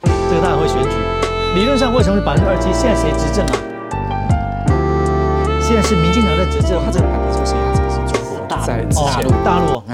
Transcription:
0.03 analog synth bass F1, horn section C3 E3 A3 E4, grand piano F3 E4, kick, closed hi-hat, crash
0.08 grand piano G4 A4, tenor saxophone G4
0.45 closed hi-hat
0.83 tenor saxophone A4, closed hi-hat
1.23 snare, closed hi-hat
1.60 closed hi-hat
1.99 analog synth bass A1, tenor saxophone D4, kick, closed hi-hat
2.34 grand piano A#2 A#3, horn section C#3 G3 A#3 G4, kick, closed hi-hat
2.38 analog synth bass A#1, grand piano C4 G4, tenor saxophone E4
2.45 grand piano C#4
2.75 closed hi-hat
3.14 closed hi-hat
3.53 analog synth bass G1, snare, closed hi-hat
3.91 analog synth bass G1, grand piano A5, closed hi-hat
4.11 grand piano G5
4.29 grand piano F5, kick, closed hi-hat
4.66 analog synth bass D2, grand piano D3 C4, horn section F3 A3 E4 A4, kick, closed hi-hat
4.70 grand piano F3 E4, tenor saxophone G4
5.06 closed hi-hat
5.45 tenor saxophone A4, closed hi-hat
5.84 snare, closed hi-hat
6.21 closed hi-hat
6.60 analog synth bass B1, tenor saxophone E4, kick, closed hi-hat
6.94 grand piano C3, tenor saxophone F#4
6.98 analog synth bass C2, horn section G3 A#3 F4 A#4, grand piano A#3 D4, tenor saxophone G4, kick, closed hi-hat
7.04 grand piano F4
7.37 closed hi-hat
7.75 kick, closed hi-hat
8.14 analog synth bass A1, snare, closed hi-hat
8.52 analog synth bass A1, closed hi-hat
8.91 kick, closed hi-hat
9.27 analog synth bass F1, grand piano F3 E4, horn section A3 C4 G4 C5, kick, closed hi-hat
9.31 grand piano G4 A4, tenor saxophone G4
9.68 closed hi-hat

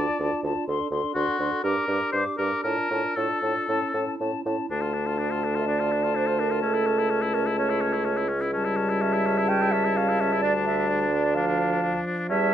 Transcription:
Already playing: french horn D4, clarinet F4, oboe D5, flute A5
0.19 bassoon D2, french horn D4, clarinet F4, flute A5
0.43 bassoon D2, french horn D4, clarinet F4, flute A5
0.67 bassoon D2, french horn D4, clarinet A4, flute C6
0.91 bassoon D2, french horn D4, clarinet A4, flute C6
1.15 bassoon D2, french horn D4, oboe F#4, clarinet A4, flute C6
1.39 bassoon D2, french horn D4, clarinet A4, flute C6
1.63 bassoon G2, french horn D4, clarinet G4, oboe A#4, flute D6
1.88 bassoon G2, french horn D4, clarinet G4, flute D6
2.12 bassoon G2, french horn D4, clarinet G4, oboe C5, flute D6
2.37 bassoon G2, french horn D4, clarinet G4, oboe A#4, flute D6
2.64 bassoon A2, french horn D4, clarinet F4, oboe A#4, flute A5
2.91 bassoon A2, french horn D4, clarinet F4, flute A5
3.16 bassoon A2, french horn D4, clarinet F4, oboe A4, flute A5
3.42 bassoon A2, french horn D4, clarinet F4, flute A5
3.68 bassoon A2, french horn C#4, clarinet E4, flute A5
3.92 bassoon A2, french horn C#4, clarinet E4, flute A5
4.19 bassoon A2, french horn C#4, clarinet E4, flute A5
4.45 bassoon A2, french horn C#4, clarinet E4, flute A5
4.70 bassoon D2, french horn A3, oboe D4, flute A5
4.81 oboe F4
4.94 oboe D4
5.07 oboe F4
5.18 oboe D4, clarinet A4
5.31 oboe F4
5.44 oboe D4
5.55 oboe F4
5.61 clarinet E5
5.67 oboe D4, clarinet D5
5.80 oboe F4
5.92 oboe D4
6.04 oboe F4
6.15 oboe D4, clarinet C5
6.27 oboe F4
6.39 oboe D4, clarinet A#4
6.51 oboe F4
6.62 bassoon C#2, oboe C#4, clarinet A4
6.74 oboe E4
6.86 oboe C#4
6.99 oboe E4
7.10 oboe C#4, clarinet A4
7.22 oboe E4
7.33 oboe C#4, clarinet A#4
7.46 oboe E4
7.57 oboe C#4, clarinet C#5
7.70 oboe E4
7.81 oboe C#4
7.93 oboe E4
8.05 oboe C#4
8.17 oboe E4
8.29 oboe C#4
8.41 oboe E4
8.53 french horn G3, oboe C#4, flute A5
8.65 oboe E4
8.77 oboe C#4
8.89 oboe E4
9.01 oboe C#4, clarinet E5
9.13 oboe E4
9.26 oboe C#4
9.38 oboe E4
9.49 oboe C#4, clarinet G5
9.62 oboe E4
9.71 oboe C#4, clarinet E5
9.85 oboe E4
9.96 oboe C#4, clarinet F5
10.09 oboe E4
10.20 oboe C#4, clarinet E5
10.33 oboe E4
10.42 bassoon D2, oboe D4, clarinet D5
10.55 oboe D4
10.66 oboe D4, clarinet E5
10.77 oboe D4
10.88 oboe D4, clarinet D5
11.01 oboe D4
11.14 oboe D4
11.24 oboe D4
11.35 french horn F3, oboe D4, clarinet F5
11.47 oboe D4
11.60 oboe D4
11.71 oboe D4
11.82 oboe D4
11.95 oboe D4
12.06 oboe D4
12.18 oboe D4
12.29 bassoon E2, french horn G3, oboe C#4, clarinet E5, flute A5
12.41 oboe C#4

